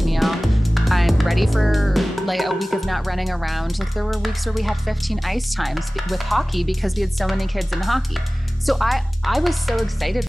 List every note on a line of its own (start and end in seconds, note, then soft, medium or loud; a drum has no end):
0.00 0.20 A1 loud
0.00 open hi-hat medium
0.22 snare loud
0.22 closed hi-hat medium
0.33 finger snap medium
0.44 1.07 A1 loud
0.44 kick loud
0.44 closed hi-hat medium
0.65 closed hi-hat medium
0.77 finger snap medium
0.87 kick medium
0.87 open hi-hat loud
1.09 1.69 A1 medium
1.09 kick loud
1.09 closed hi-hat medium
1.20 finger snap medium
1.31 closed hi-hat medium
1.42 kick medium
1.53 closed hi-hat medium
1.69 1.94 G#1 medium
1.74 open hi-hat medium
1.96 snare loud
1.96 closed hi-hat medium
2.18 cross-stick medium
2.18 closed hi-hat medium
2.40 cross-stick medium
2.40 closed hi-hat medium
2.51 cross-stick medium
2.61 open hi-hat loud
2.73 cross-stick medium
2.83 6.29 D1 medium
2.83 closed hi-hat medium
3.05 closed hi-hat soft
3.26 closed hi-hat medium
3.48 open hi-hat medium
3.70 closed hi-hat medium
3.81 finger snap soft
3.92 closed hi-hat soft
4.13 closed hi-hat medium
4.25 finger snap medium
4.35 open hi-hat medium
4.57 closed hi-hat medium
4.69 finger snap soft
4.79 closed hi-hat medium
5.00 closed hi-hat medium
5.22 open hi-hat medium
5.44 closed hi-hat medium
5.65 closed hi-hat soft
5.77 finger snap soft
5.87 closed hi-hat medium
5.99 finger snap medium
6.09 open hi-hat medium
6.20 finger snap medium
6.31 9.76 D#1 medium
6.31 closed hi-hat medium
6.52 closed hi-hat soft
6.74 closed hi-hat medium
6.96 open hi-hat medium
7.18 closed hi-hat medium
7.29 finger snap soft
7.40 closed hi-hat soft
7.61 closed hi-hat medium
7.73 finger snap medium
7.83 open hi-hat medium
8.05 closed hi-hat medium
8.16 finger snap medium
8.26 closed hi-hat soft
8.48 closed hi-hat medium
8.70 open hi-hat medium
8.91 closed hi-hat medium
9.13 closed hi-hat soft
9.25 finger snap soft
9.35 closed hi-hat medium
9.46 finger snap medium
9.57 open hi-hat medium
9.68 finger snap medium
9.78 10.27 D1 medium
9.78 closed hi-hat medium
10.00 closed hi-hat soft
10.22 closed hi-hat medium